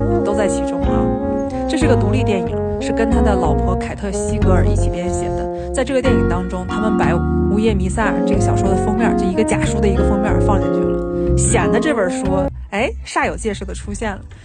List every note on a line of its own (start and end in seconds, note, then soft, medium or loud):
0.00 0.13 G#1 medium
0.00 0.45 G#3 medium
0.00 0.45 C#4 medium
0.00 0.45 D#4 medium
0.00 0.45 F4 medium
0.00 0.46 A#4 medium
0.07 0.21 F4 medium
0.20 0.84 C#4 loud
0.82 1.10 A#1 medium
0.82 1.31 G#3 medium
0.82 1.31 A#3 medium
0.82 1.31 D#4 medium
0.82 1.32 F4 medium
0.82 1.32 G#4 medium
0.86 1.20 C4 loud
1.19 1.50 C#4 medium
1.51 1.85 C4 medium
1.80 2.25 G#1 loud
1.80 2.05 G#3 medium
1.80 2.05 A#3 medium
1.80 2.06 B3 medium
1.80 2.06 D#4 medium
1.80 2.06 F#4 medium
1.80 2.07 A#4 medium
2.03 2.18 G#3 medium
2.17 2.48 A#3 medium
2.46 2.74 F#1 medium
2.46 2.83 G#3 medium
2.81 3.15 C#4 medium
3.10 3.39 C#2 loud
3.10 3.51 F3 medium
3.10 3.52 B3 medium
3.10 3.48 B3 medium
3.10 3.52 C#4 medium
3.10 3.52 D#4 medium
3.10 3.53 G#4 medium
3.44 3.71 B1 medium
3.44 3.85 A#3 medium
4.12 4.41 G#3 medium
4.29 4.40 F1 medium
4.40 4.85 F#1 loud
4.40 4.66 F#3 medium
4.40 4.66 A#3 medium
4.40 4.67 C#4 medium
4.40 4.67 F4 medium
4.40 4.67 G#4 medium
4.45 4.62 F#3 medium
4.64 4.75 G#3 medium
4.78 6.35 F3 medium
5.07 5.34 F1 medium
6.04 6.32 F#1 medium
6.04 6.29 F#3 medium
6.04 6.30 A#3 medium
6.04 6.30 C#4 medium
6.04 6.30 F4 medium
6.04 6.30 A#4 medium
6.69 7.62 F#3 medium
6.69 7.62 A#3 medium
6.69 7.63 C#4 medium
6.69 7.63 D#4 medium
6.69 7.63 F4 medium
7.03 7.46 D#2 loud
7.68 7.95 C#2 medium
8.00 8.08 F3 medium
8.00 8.93 A#3 medium
8.00 8.94 D#4 medium
8.00 8.94 G#4 medium
8.00 8.93 C5 medium
8.04 8.96 F#3 medium
8.04 8.38 C#4 medium
8.33 8.60 G#1 loud
8.33 8.68 F4 loud
8.66 8.93 F#1 medium
8.66 9.02 F#4 loud
8.98 9.23 F#3 medium
8.98 9.23 A#3 medium
8.98 9.23 C4 medium
8.98 9.24 D#4 medium
8.98 9.32 F4 loud
8.98 9.24 G#4 medium
9.33 9.68 D#4 medium
9.51 9.62 C2 medium
9.63 10.07 C#2 loud
9.63 10.00 A#3 loud
9.95 10.59 F3 medium
9.95 10.33 C4 medium
9.95 10.61 D#4 medium
9.95 10.61 F4 medium
9.95 10.90 G#4 medium
9.95 10.60 C5 medium
10.29 10.56 G#1 medium
10.29 10.95 C#4 medium
10.61 11.54 F3 medium
10.61 11.54 C#4 medium
10.61 11.55 D#4 medium
10.61 11.55 F4 medium
10.61 11.54 C5 medium
11.27 11.54 C2 medium
11.59 11.84 F3 medium
11.59 11.85 G#3 medium
11.59 11.84 C4 medium
11.59 11.84 C#4 medium
11.59 11.85 D#4 medium
11.59 11.85 G#4 medium
11.83 12.07 A#3 medium
12.05 12.28 C4 medium
12.25 12.48 D#2 loud
12.25 12.48 C#4 loud